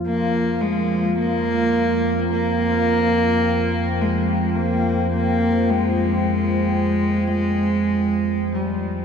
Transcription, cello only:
\new Staff \with { instrumentName = "Cello" } { \time 4/4 \key bes \dorian \tempo 4 = 53 bes8 aes8 bes4 bes4. aes8 | bes8 bes8 aes2~ aes8 g8 | }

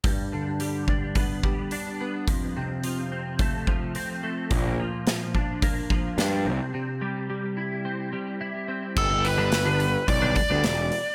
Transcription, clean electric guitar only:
\new Staff \with { instrumentName = "Clean electric guitar" } { \clef bass \time 4/4 \key g \mixolydian \tempo 4 = 108 g,8 d8 g8 d'8 b8 g8 d'8 b8 | f,8 c8 f8 c'8 a8 f8 c'8 a8 | bes,8 f8 f8 d'8 bes8 f8 d'8 c8 | c8 g8 g8 e'8 c'8 g8 e'8 c'8 |
r8. <d g b d'>16 r16 <d g b d'>16 r8. <d g b d'>16 r16 <d g b d'>16 r4 | }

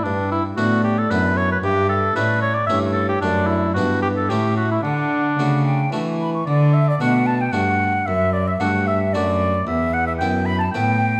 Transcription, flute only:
\new Staff \with { instrumentName = "Flute" } { \time 3/4 \key d \major \tempo 4 = 113 b'8 r8 d''2 | e''4 d''4 cis''4 | d''4 b'4 e''4 | fis''4 fis''8 g''8 a''8 b''16 cis'''16 |
d''8 e''16 d''16 fis''8 a''16 g''16 fis''4 | e''8 d''16 e''16 fis''8 e''8 d''4 | e''8 fis''16 e''16 g''8 b''16 a''16 g''4 | }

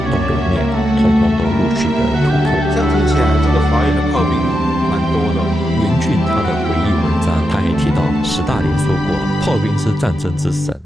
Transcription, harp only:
\new Staff \with { instrumentName = "Harp" } { \time 3/4 \key g \major \tempo 4 = 85 \tuplet 3/2 { <cis g e' g'>8 cis'8 g8 e'8 g'4 g8 cis'8 g8 } | \tuplet 3/2 { d8 fis8 d'8 a'8 fis'8 a'8 d'8 fis8 d'8 } | \tuplet 3/2 { e8 e'8 g8~ g8 c''8 g'8 g8 e'8 g8 } | \tuplet 3/2 { e8 e'8 a8 g'8 c''8 g'8 d8 a8 <fis' c''>8 } |
\tuplet 3/2 { g,8 d8 b8 g'8 b'8 g'8 b8 d8 b8 } | }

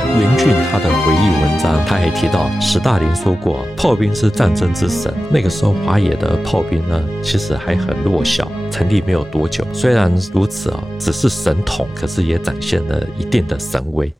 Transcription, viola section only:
\new Staff \with { instrumentName = "Viola section" } { \time 6/8 \key aes \major \tempo 4. = 69 << { c'4. ees'4. | c'4. c'8 f'8 ees'8 | aes'8 aes'8 aes'8 aes'8 aes'8 aes'8 | aes'8 aes'8 aes'8 aes'8 aes'8 aes'8 |
aes'8 aes'8 aes'8 aes'8 aes'8 aes'8 | aes'8 aes'8 aes'8 aes'8 aes'8 aes'8 | aes'2.~ | aes'2. | } \\ { aes'8 g'8 f'8 g'4. | aes'4. r4. | r2. | r2. |
r2. | r2. | r2. | r2. | } >> }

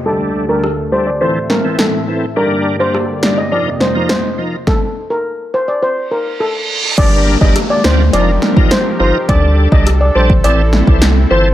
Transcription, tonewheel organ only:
\new Staff \with { instrumentName = "Tonewheel organ" } { \time 4/4 \key g \minor \tempo 4 = 104 <g d' a'>8. <g d' a'>16 r8 <g d' a'>16 r16 <e c' a'>16 r8 <e c' a'>16 r8 <e c' a'>16 r16 | <g d' bes'>8. <g d' bes'>16 r8 <g d' bes'>16 r16 <f ees' bes'>16 r8 <f ees' bes'>16 r8 <f ees' bes'>16 r16 | r1 | <g d' bes'>8. <g d' bes'>16 r8 <g d' bes'>16 r16 <f ees' bes'>16 r8 <f ees' bes'>16 r8 <f ees' bes'>16 r16 |
<g d' a'>8. <g d' a'>16 r8 <g d' a'>16 r16 <e c' a'>16 r8 <e c' a'>16 r8 <e c' a'>16 r16 | }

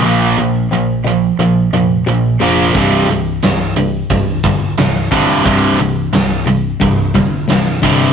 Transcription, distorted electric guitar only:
\new Staff \with { instrumentName = "Distorted electric guitar" } { \clef bass \time 4/4 \key bes \major \tempo 4 = 88 <bes, f bes>8 <bes, f>8 <bes, f>8 <bes, f>8 <bes, f>8 <bes, f>8 <bes, f>8 <bes, f bes>8 | <c, g, c>8 <c, g,>8 <c, g,>8 <c, g,>8 <c, g,>8 <c, g,>8 <c, g,>8 <c, g, c>8 | <c, g, c>8 <c, g,>8 <c, g,>8 <c, g,>8 <c, g,>8 <c, g,>8 <c, g,>8 <c, g, c>8 | }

